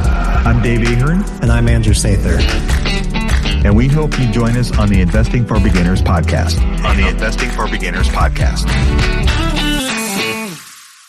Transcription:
0.00 0.23 G3 medium
0.00 0.44 B3 medium
0.00 0.25 F#4 loud
0.04 0.34 E1 loud
0.04 1.05 E3 medium
0.04 kick loud
0.04 closed hi-hat medium
0.24 1.26 G3 medium
0.24 closed hi-hat medium
0.35 1.43 E1 loud
0.35 kick medium
0.45 1.46 B3 medium
0.45 kick loud
0.66 0.85 E4 medium
0.66 closed hi-hat medium
0.76 closed hi-hat medium
0.86 1.67 F#4 loud
0.86 clap loud
0.86 closed hi-hat soft
0.93 closed hi-hat medium
1.00 closed hi-hat medium
1.06 1.68 E3 medium
1.06 closed hi-hat medium
1.27 1.68 G3 medium
1.27 closed hi-hat medium
1.47 1.67 E1 loud
1.47 1.68 B3 medium
1.47 kick loud
1.47 open hi-hat medium
1.68 1.87 D1 loud
1.68 2.69 D3 medium
1.68 kick loud
1.68 closed hi-hat medium
1.88 2.27 A1 loud
1.88 2.89 F#3 medium
1.88 kick loud
1.88 closed hi-hat medium
2.09 3.09 A3 medium
2.29 2.68 D1 loud
2.29 3.31 D4 medium
2.29 kick medium
2.29 open hi-hat medium
2.39 kick medium
2.49 3.51 F#4 loud
2.49 clap loud
2.49 closed hi-hat medium
2.60 closed hi-hat medium
2.70 3.02 D1 loud
2.70 3.30 D3 medium
2.70 kick medium
2.70 closed hi-hat medium
2.90 3.50 F#3 medium
2.90 closed hi-hat medium
2.97 3.29 C#1 loud
2.97 closed hi-hat medium
3.04 closed hi-hat medium
3.10 3.70 A3 medium
3.10 closed hi-hat soft
3.10 open hi-hat medium
3.21 closed hi-hat medium
3.31 3.53 D1 loud
3.31 4.32 D3 medium
3.31 kick loud
3.31 closed hi-hat medium
3.51 3.61 D2 loud
3.51 4.52 F#3 medium
3.51 closed hi-hat medium
3.62 4.70 D1 loud
3.62 kick medium
3.72 4.73 A3 medium
3.72 kick loud
3.92 4.94 D4 medium
3.92 closed hi-hat medium
4.02 closed hi-hat soft
4.12 4.94 F#4 loud
4.12 clap loud
4.12 closed hi-hat medium
4.23 closed hi-hat medium
4.33 4.94 D3 medium
4.33 closed hi-hat soft
4.40 closed hi-hat medium
4.47 closed hi-hat medium
4.54 4.94 F#3 medium
4.54 closed hi-hat medium
4.73 4.93 D1 loud
4.73 4.94 A3 medium
4.73 kick loud
4.73 clap medium
4.73 closed hi-hat soft
4.73 open hi-hat medium
4.81 closed hi-hat medium
4.87 closed hi-hat medium
4.94 5.14 E1 loud
4.94 5.95 E3 medium
4.94 kick loud
4.94 closed hi-hat medium
5.14 5.34 E1 loud
5.14 6.16 G3 medium
5.14 kick loud
5.14 closed hi-hat medium
5.35 6.36 B3 medium
5.55 5.77 E1 loud
5.55 5.76 E4 medium
5.55 kick medium
5.55 open hi-hat medium
5.66 kick medium
5.76 5.95 G1 loud
5.76 6.78 F#4 loud
5.76 clap loud
5.76 closed hi-hat medium
5.86 closed hi-hat medium
5.96 6.55 E2 loud
5.96 6.56 E3 medium
5.96 kick medium
5.96 closed hi-hat medium
6.17 6.77 G3 medium
6.17 closed hi-hat medium
6.23 closed hi-hat medium
6.30 closed hi-hat medium
6.37 6.97 B3 medium
6.37 closed hi-hat soft
6.37 open hi-hat medium
6.47 closed hi-hat medium
6.57 6.87 E1 loud
6.57 7.58 E3 medium
6.57 kick loud
6.57 closed hi-hat medium
6.78 7.79 G3 medium
6.78 closed hi-hat medium
6.88 7.96 E1 loud
6.88 kick medium
6.98 7.99 B3 medium
6.98 kick loud
7.19 7.38 E4 medium
7.19 closed hi-hat medium
7.29 closed hi-hat medium
7.39 8.21 F#4 loud
7.39 clap loud
7.39 closed hi-hat soft
7.46 closed hi-hat medium
7.53 closed hi-hat medium
7.59 8.21 E3 medium
7.59 closed hi-hat medium
7.80 8.21 G3 medium
7.80 closed hi-hat medium
8.00 8.20 E1 loud
8.00 8.21 B3 medium
8.00 kick loud
8.00 open hi-hat soft
8.20 8.40 D1 loud
8.20 9.22 D3 medium
8.20 kick loud
8.20 closed hi-hat medium
8.41 8.80 A1 loud
8.41 9.42 F#3 medium
8.41 kick loud
8.41 closed hi-hat medium
8.62 9.62 A3 medium
8.82 9.21 D1 loud
8.82 9.79 D4 medium
8.82 kick medium
8.82 open hi-hat medium
8.92 kick medium
9.02 9.79 F#4 loud
9.02 clap loud
9.02 closed hi-hat medium
9.13 closed hi-hat medium
9.23 9.55 D1 loud
9.23 9.79 D3 medium
9.23 kick medium
9.23 closed hi-hat medium
9.43 9.79 F#3 medium
9.43 closed hi-hat medium
9.50 9.79 C#1 loud
9.50 closed hi-hat medium
9.57 closed hi-hat medium
9.63 9.79 A3 medium
9.63 closed hi-hat soft
9.63 open hi-hat medium
9.74 closed hi-hat medium

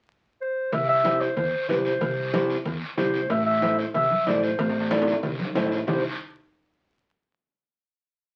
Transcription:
0.41 0.75 C5 medium
0.72 1.24 C2 loud
0.72 0.88 E5 medium
0.72 cowbell loud
0.72 high conga soft
0.72 low conga medium
0.72 long guiro medium
0.89 1.22 E5 loud
1.04 1.27 E4 medium
1.04 1.27 G4 medium
1.04 1.27 C5 medium
1.04 cowbell medium
1.04 high conga medium
1.04 short guiro medium
1.21 1.36 C5 medium
1.21 short guiro medium
1.36 1.49 E2 medium
1.36 1.67 C5 medium
1.36 cowbell medium
1.36 high conga soft
1.36 low conga medium
1.36 long guiro medium
1.69 1.95 C2 medium
1.69 1.91 E4 medium
1.69 1.92 G4 medium
1.69 1.76 B4 medium
1.69 1.92 C5 medium
1.69 cowbell medium
1.69 high conga medium
1.69 low conga medium
1.69 short guiro medium
1.85 2.46 C5 medium
1.85 short guiro medium
2.01 2.53 C2 loud
2.01 cowbell loud
2.01 high conga soft
2.01 low conga medium
2.01 long guiro medium
2.33 2.56 E4 medium
2.33 2.56 G4 medium
2.33 2.56 C5 loud
2.33 cowbell medium
2.33 high conga loud
2.33 short guiro medium
2.50 short guiro medium
2.65 2.78 E2 loud
2.65 cowbell medium
2.65 high conga soft
2.65 low conga medium
2.65 long guiro medium
2.97 3.23 C2 medium
2.97 3.20 E4 medium
2.97 3.20 G4 medium
2.97 3.21 C5 medium
2.97 3.32 C5 medium
2.97 cowbell medium
2.97 high conga medium
2.97 low conga medium
2.97 low timbale medium
2.97 short guiro medium
3.14 short guiro medium
3.30 3.81 A1 loud
3.30 3.45 E5 medium
3.30 cowbell loud
3.30 high conga soft
3.30 long guiro medium
3.46 3.76 E5 loud
3.62 3.85 E4 medium
3.62 3.85 A4 medium
3.62 3.85 C5 medium
3.62 cowbell medium
3.62 high conga medium
3.62 short guiro medium
3.79 3.86 C5 medium
3.79 short guiro medium
3.94 4.07 C2 loud
3.94 4.29 E5 loud
3.94 cowbell medium
3.94 high conga soft
3.94 low conga medium
3.94 long guiro medium
4.11 high conga medium
4.26 4.52 A1 medium
4.26 4.49 E4 medium
4.26 4.50 A4 medium
4.26 4.50 C5 medium
4.26 4.43 D5 medium
4.26 cowbell medium
4.26 high conga medium
4.26 low conga medium
4.26 short guiro medium
4.43 5.04 C5 medium
4.43 short guiro medium
4.59 5.10 A1 loud
4.59 cowbell loud
4.59 high conga soft
4.59 low conga medium
4.59 high timbale medium
4.59 long guiro medium
4.69 high timbale medium
4.80 high timbale medium
4.91 5.14 E4 medium
4.91 5.14 A4 medium
4.91 5.14 D5 loud
4.91 cowbell medium
4.91 high conga medium
4.91 low timbale medium
4.91 short guiro medium
5.02 high timbale medium
5.07 short guiro medium
5.12 high timbale medium
5.23 5.36 C2 medium
5.23 cowbell medium
5.23 high conga soft
5.23 low conga medium
5.23 low timbale medium
5.23 long guiro medium
5.39 high conga medium
5.45 low timbale medium
5.55 5.81 A1 medium
5.55 5.78 E4 medium
5.55 5.78 A4 medium
5.55 5.78 C5 medium
5.55 cowbell medium
5.55 high conga medium
5.55 low conga medium
5.55 low timbale medium
5.55 short guiro medium
5.67 low timbale medium
5.72 short guiro medium
5.77 low timbale medium
5.87 6.02 C2 loud
5.87 6.03 E4 medium
5.87 6.03 G4 medium
5.87 6.03 C5 medium
5.87 low conga loud
5.87 low timbale loud
5.87 long guiro loud

